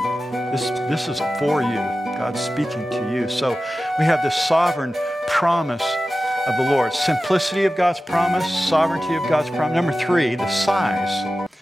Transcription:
Already playing: quena B5
0.03 nylon-string guitar B2, charango B4 D5 F#5
0.19 quena A5
0.32 nylon-string guitar B3, charango B4 D5 F#5, quena F#5
0.47 charango D5 F#5
0.61 nylon-string guitar F#4, charango B4 D5 F#5, quena F#5
0.90 nylon-string guitar B3, charango B4 D5 F#5
1.05 charango D5 F#5
1.18 nylon-string guitar G2, charango G4 B4 D5 G5 B5, quena E5
1.47 nylon-string guitar B3, charango B4 D5 G5 B5, quena F#5
1.63 charango B4 D5 B5
1.75 nylon-string guitar G4, charango B4 D5 G5 B5
2.05 nylon-string guitar B3, charango B4 D5 G5 B5
2.19 charango B4 D5 B5
2.34 nylon-string guitar B2, charango B4 D5 F#5, quena E5
2.63 nylon-string guitar B3, charango B4 D5 F#5, quena C#5
2.75 quena D5, charango F#5
2.79 charango D5
2.91 nylon-string guitar F#4, charango B4 D5 F#5
3.20 nylon-string guitar B3, charango B4 D5 F#5
3.34 charango D5 F#5
3.49 charango A#4 C#5 F#5, quena F#5
3.53 quena E5
3.77 charango A#4 C#5 F#5, quena F#5
3.93 charango C#5 F#5
4.07 charango A#4 C#5 F#5
4.36 charango A#4 C#5 F#5
4.50 charango C#5 F#5
4.65 charango B4 D5 F#5, quena F#5
4.93 charango B4 D5 F#5, quena D5
5.08 charango D5 F#5
5.22 charango B4 D5 F#5
5.51 charango B4 D5 F#5
5.65 charango D5 F#5
5.79 charango G4 B4 D5 G5 B5, quena E5
6.07 charango B4 D5 G5 B5, quena F#5
6.22 charango B4 D5 B5
6.36 charango B4 D5 G5 B5
6.66 charango B4 D5 G5 B5
6.79 charango B4 D5 B5
6.93 charango A4 D5 F#5
6.97 quena F#5
7.22 charango A4 D5 F#5, quena D5
7.37 charango D5 F#5
7.51 charango A4 D5 F#5
7.79 charango A4 D5 F#5
7.93 charango D5 F#5
8.09 nylon-string guitar F#2, charango A#4 C#5 F#5, quena F#5
8.36 nylon-string guitar F#3, charango A#4 C#5 F#5, quena A#5
8.52 charango C#5 F#5, quena A5
8.65 nylon-string guitar C#4, charango A#4 C#5 F#5
8.82 quena A#5
8.94 nylon-string guitar F#3, charango A#4 C#5 F#5, quena B5
9.09 charango C#5 F#5
9.24 nylon-string guitar B2, charango B4 D5 F#5
9.39 quena A5
9.52 nylon-string guitar B3, charango B4 D5 F#5, quena F#5
9.67 charango D5 F#5
9.81 nylon-string guitar F#4, charango B4 D5 F#5, quena G5
9.87 quena F#5
10.10 nylon-string guitar B3, charango B4 D5 F#5
10.24 charango D5 F#5
10.38 nylon-string guitar G2, charango G4 B4 D5 G5 B5, quena E5
10.67 nylon-string guitar G3, charango B4 D5 G5 B5, quena F#5
10.83 charango B4 D5 B5
10.96 nylon-string guitar D4, charango B4 D5 G5 B5
11.24 nylon-string guitar G3, charango B4 D5 G5 B5
11.39 charango B4 D5 B5

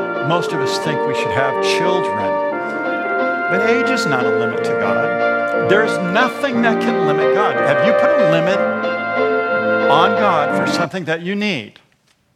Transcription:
Already playing: harp A#2 F3 A#3 F4 A#4 D5, french horn section F4, clarinet D5, oboe F5, flute A#5
0.14 viola section A#3, french horn section F4, harp A#4, violin section D5
0.32 harp A#3, french horn section A4
0.49 double bass section G1, harp G2, cello section G2, french horn section G4, oboe D5, clarinet D5, flute A#5
0.66 harp D4
0.83 viola section A#3, french horn section A#4, harp A#4, violin section D5
1.00 harp D5
1.16 viola section A#3, french horn section A4, violin section D5
1.34 harp D4
1.49 double bass section G1, harp G2, cello section G2, french horn section G4
1.66 harp D3
1.83 viola section A#3, harp A#4, violin section D5
2.02 harp D5
2.18 viola section A#3, french horn section D4, harp A#4, violin section D5
2.36 harp D4
2.51 double bass section A1, cello section A2, harp A2, french horn section F4, clarinet C5, flute F5, oboe F5
2.68 harp C4, french horn section D#4
2.85 viola section C4, french horn section F4, harp F4, violin section C5 F5
3.04 french horn section G4
3.18 viola section C4, french horn section F4, harp F4, violin section C5 F5
3.36 harp C4
3.51 double bass section A1, harp A2, cello section A2, french horn section A#4
3.68 harp A3
3.85 viola section C4, harp F4, violin section C5 F5
4.02 french horn section A4, harp F5
4.19 viola section C4, harp F4, french horn section A4, violin section C5 F5
4.35 harp C4
4.52 double bass section A#1, harp A#2, cello section A#2, french horn section A#4, clarinet D5, oboe F5, flute F5
4.68 harp D4
4.84 viola section A#3, harp F4, violin section D5 F5, french horn section D5
5.02 french horn section A#4
5.19 viola section A#3, harp F4, french horn section C5, violin section D5 F5
5.53 double bass section A#1, harp A#2, cello section A#2, french horn section A#4
5.69 harp F3
5.85 viola section A#3, harp F4, violin section D5 F5
6.19 viola section A#3, harp F4, violin section D5 F5
6.38 harp D4
6.52 double bass section A#1, cello section A#2, timpani A#2, harp A#2, french horn section G4, oboe D#5, flute G5
6.70 harp C4
6.86 viola section C4, violin section C5 D#5
7.04 harp D#5
7.20 viola section C4, harp G4, clarinet C5, violin section C5 D#5
7.36 harp C4, french horn section A#4
7.52 double bass section A#1, harp A#2, cello section A#2, french horn section D5
7.69 harp A#3
7.84 viola section C4, harp G4, violin section C5 D#5
8.18 viola section C4, harp G4, violin section C5 D#5
8.37 harp C4
8.50 double bass section A1, cello section A2, harp A2, french horn section C5, clarinet C5, flute F5, oboe F5
8.67 harp C4
8.82 viola section C4, harp F4, violin section C5 F5
9.16 viola section C4, harp F4, french horn section A4, violin section C5 F5
9.49 double bass section A1, harp A2, cello section A2, french horn section C5
9.65 harp A3
9.81 viola section C4, harp F4, french horn section A#4, violin section C5 F5
10.15 french horn section C4, viola section C4, harp F4, violin section C5 F5
10.34 harp C4
10.48 double bass section G1, harp G2, cello section G2, french horn section D4, clarinet D5, oboe F5, flute A#5
10.64 harp A#3, french horn section D#4
10.82 viola section A#3, french horn section F4, harp F4, violin section D5 F5

